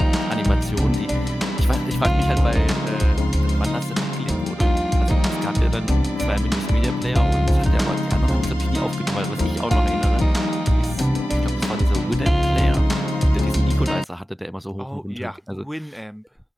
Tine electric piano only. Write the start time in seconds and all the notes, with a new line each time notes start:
Already playing: D#3 F3 G3
0.00 A#3 D#4
0.76 E3 G3 B3 C4 D4
1.71 C3 E3 G3 B3 D4
2.03 C#3 F3 G#3 C4 D#4
2.36 C#3 F3 G#3 C4 D#4
3.17 C#3 F3 G#3 C4 D#4
4.27 D3 F3 G3 A#3 D#4
4.59 F3 G3 A#3 D4 D#4
5.07 D#3 F3 G3 A#3 D#4
5.87 E3 G3 B3 C4 D4
6.82 C3 E3 G3 B3 D4
7.14 C#3 F3 G#3 C4 D#4
7.46 C#3 F3 G#3 C4 D#4
8.28 C#3 F3 G#3 C4 D#4
9.38 D3 F3 G3 A#3 D#4
9.70 F3 G3 A#3 D4 D#4
10.18 D#3 F3 G3 A#3 D#4
10.98 E3 G3 B3 C4 D4
11.93 C3 E3 G3 B3 D4
12.25 C#3 F3 G#3 C4 D#4
12.57 C#3 F3 G#3 C4 D#4
13.39 C#3 F3 G#3 C4 D#4